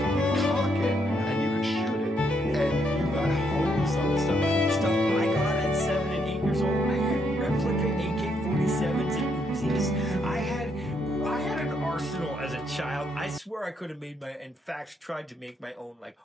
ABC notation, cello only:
X:1
M:2/4
L:1/16
Q:1/4=112
K:D
V:1 name="Cello"
D4 E4 | C4 E F2 G | E8- | E4 D4 |
E4 E4 | F6 z2 | G, A,2 B, A, C2 B, | A, G,2 F, E, A,2 G, |
F, A,2 B, A, C2 B, | A, G,2 F, E, A,2 G, | D,8- | D,8 |]